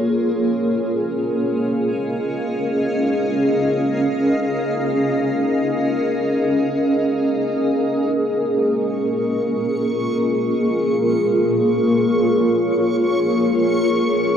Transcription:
0, 0, Header, 1, 3, 480
1, 0, Start_track
1, 0, Key_signature, -5, "minor"
1, 0, Tempo, 500000
1, 13792, End_track
2, 0, Start_track
2, 0, Title_t, "Synth texture"
2, 0, Program_c, 0, 99
2, 7384, Note_on_c, 0, 85, 67
2, 13792, Note_off_c, 0, 85, 0
2, 13792, End_track
3, 0, Start_track
3, 0, Title_t, "Ambient pad"
3, 0, Program_c, 1, 92
3, 0, Note_on_c, 1, 58, 76
3, 0, Note_on_c, 1, 65, 77
3, 0, Note_on_c, 1, 68, 81
3, 0, Note_on_c, 1, 70, 57
3, 65, Note_on_c, 1, 61, 63
3, 521, Note_on_c, 1, 77, 72
3, 959, Note_on_c, 1, 75, 67
3, 2581, Note_off_c, 1, 58, 0
3, 2990, Note_off_c, 1, 65, 0
3, 7376, Note_on_c, 1, 58, 69
3, 8063, Note_on_c, 1, 65, 79
3, 8583, Note_off_c, 1, 77, 0
3, 9679, Note_off_c, 1, 75, 0
3, 10302, Note_off_c, 1, 61, 0
3, 10665, Note_on_c, 1, 73, 73
3, 13792, Note_off_c, 1, 58, 0
3, 13792, Note_off_c, 1, 65, 0
3, 13792, Note_off_c, 1, 68, 0
3, 13792, Note_off_c, 1, 70, 0
3, 13792, Note_off_c, 1, 73, 0
3, 13792, End_track
0, 0, End_of_file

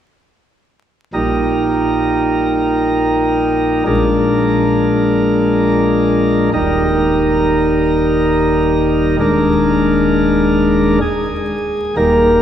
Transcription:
0, 0, Header, 1, 2, 480
1, 0, Start_track
1, 0, Key_signature, -3, "major"
1, 0, Tempo, 916031
1, 595, Time_signature, 3, 2, 24, 8
1, 2030, Tempo, 890208
1, 5390, Tempo, 931677
1, 6579, End_track
2, 0, Start_track
2, 0, Title_t, "Pipe organ"
2, 0, Program_c, 0, 19
2, 594, Note_on_c, 0, 46, 63
2, 595, Note_on_c, 0, 34, 65
2, 595, Note_on_c, 0, 63, 56
2, 596, Note_on_c, 0, 55, 52
2, 596, Note_on_c, 0, 70, 53
2, 2008, Note_off_c, 0, 46, 0
2, 2009, Note_off_c, 0, 34, 0
2, 2009, Note_off_c, 0, 55, 0
2, 2009, Note_off_c, 0, 63, 0
2, 2009, Note_off_c, 0, 70, 0
2, 2025, Note_on_c, 0, 34, 66
2, 2025, Note_on_c, 0, 62, 54
2, 2026, Note_on_c, 0, 46, 65
2, 2026, Note_on_c, 0, 56, 53
2, 2026, Note_on_c, 0, 70, 55
2, 3443, Note_off_c, 0, 34, 0
2, 3443, Note_off_c, 0, 56, 0
2, 3443, Note_off_c, 0, 62, 0
2, 3443, Note_off_c, 0, 70, 0
2, 3444, Note_off_c, 0, 46, 0
2, 3463, Note_on_c, 0, 27, 72
2, 3463, Note_on_c, 0, 55, 59
2, 3464, Note_on_c, 0, 63, 62
2, 3464, Note_on_c, 0, 70, 58
2, 3465, Note_on_c, 0, 39, 70
2, 4881, Note_off_c, 0, 27, 0
2, 4881, Note_off_c, 0, 55, 0
2, 4882, Note_off_c, 0, 39, 0
2, 4882, Note_off_c, 0, 63, 0
2, 4882, Note_off_c, 0, 70, 0
2, 4900, Note_on_c, 0, 27, 75
2, 4900, Note_on_c, 0, 39, 70
2, 4900, Note_on_c, 0, 56, 59
2, 4901, Note_on_c, 0, 62, 62
2, 4902, Note_on_c, 0, 70, 60
2, 5843, Note_off_c, 0, 27, 0
2, 5843, Note_off_c, 0, 39, 0
2, 5843, Note_off_c, 0, 56, 0
2, 5843, Note_off_c, 0, 62, 0
2, 5844, Note_off_c, 0, 70, 0
2, 5857, Note_on_c, 0, 68, 91
2, 6335, Note_off_c, 0, 68, 0
2, 6349, Note_on_c, 0, 27, 58
2, 6349, Note_on_c, 0, 39, 60
2, 6350, Note_on_c, 0, 55, 47
2, 6350, Note_on_c, 0, 58, 48
2, 6350, Note_on_c, 0, 70, 93
2, 6579, Note_off_c, 0, 27, 0
2, 6579, Note_off_c, 0, 39, 0
2, 6579, Note_off_c, 0, 55, 0
2, 6579, Note_off_c, 0, 58, 0
2, 6579, Note_off_c, 0, 70, 0
2, 6579, End_track
0, 0, End_of_file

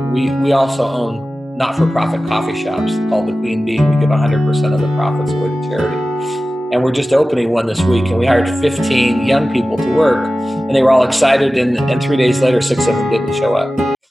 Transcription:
0, 0, Header, 1, 2, 480
1, 0, Start_track
1, 0, Key_signature, 3, "minor"
1, 0, Tempo, 1000000
1, 1812, Time_signature, 4, 2, 24, 8
1, 6696, End_track
2, 0, Start_track
2, 0, Title_t, "Steel-string acoustic guitar"
2, 0, Program_c, 0, 25
2, 0, Note_on_c, 0, 49, 67
2, 0, Note_on_c, 0, 52, 53
2, 130, Note_on_c, 0, 61, 47
2, 611, Note_off_c, 0, 52, 0
2, 851, Note_on_c, 0, 52, 54
2, 1091, Note_on_c, 0, 66, 53
2, 1331, Note_on_c, 0, 57, 50
2, 1810, Note_off_c, 0, 49, 0
2, 1812, Note_on_c, 0, 50, 64
2, 1859, Note_off_c, 0, 61, 0
2, 1860, Note_off_c, 0, 52, 0
2, 2053, Note_off_c, 0, 66, 0
2, 2053, Note_on_c, 0, 66, 48
2, 2291, Note_off_c, 0, 57, 0
2, 2293, Note_on_c, 0, 59, 48
2, 2295, Note_off_c, 0, 66, 0
2, 2297, Note_on_c, 0, 66, 46
2, 2300, Note_on_c, 0, 69, 51
2, 2532, Note_off_c, 0, 69, 0
2, 2534, Note_on_c, 0, 69, 52
2, 2769, Note_off_c, 0, 59, 0
2, 2775, Note_off_c, 0, 66, 0
2, 2775, Note_on_c, 0, 59, 49
2, 2777, Note_on_c, 0, 66, 50
2, 2779, Note_off_c, 0, 69, 0
2, 2780, Note_on_c, 0, 69, 58
2, 3732, Note_off_c, 0, 50, 0
2, 3734, Note_on_c, 0, 42, 67
2, 3782, Note_off_c, 0, 59, 0
2, 3971, Note_off_c, 0, 66, 0
2, 3973, Note_on_c, 0, 61, 53
2, 4212, Note_on_c, 0, 57, 45
2, 4213, Note_off_c, 0, 61, 0
2, 4215, Note_on_c, 0, 61, 48
2, 4216, Note_off_c, 0, 69, 0
2, 4218, Note_on_c, 0, 69, 52
2, 4445, Note_off_c, 0, 69, 0
2, 4451, Note_on_c, 0, 69, 58
2, 4687, Note_off_c, 0, 57, 0
2, 4692, Note_off_c, 0, 69, 0
2, 4693, Note_on_c, 0, 57, 57
2, 4694, Note_off_c, 0, 61, 0
2, 4696, Note_on_c, 0, 61, 56
2, 4699, Note_on_c, 0, 69, 63
2, 5653, Note_off_c, 0, 42, 0
2, 5654, Note_on_c, 0, 49, 74
2, 5701, Note_off_c, 0, 57, 0
2, 5704, Note_off_c, 0, 69, 0
2, 5891, Note_off_c, 0, 61, 0
2, 5893, Note_on_c, 0, 61, 55
2, 6131, Note_on_c, 0, 59, 53
2, 6132, Note_off_c, 0, 61, 0
2, 6134, Note_on_c, 0, 61, 54
2, 6136, Note_on_c, 0, 68, 55
2, 6367, Note_off_c, 0, 68, 0
2, 6373, Note_on_c, 0, 68, 56
2, 6606, Note_off_c, 0, 59, 0
2, 6612, Note_on_c, 0, 59, 55
2, 6613, Note_off_c, 0, 68, 0
2, 6614, Note_off_c, 0, 61, 0
2, 6616, Note_on_c, 0, 61, 58
2, 6618, Note_on_c, 0, 68, 67
2, 6696, Note_off_c, 0, 49, 0
2, 6696, Note_off_c, 0, 59, 0
2, 6696, Note_off_c, 0, 61, 0
2, 6696, Note_off_c, 0, 68, 0
2, 6696, End_track
0, 0, End_of_file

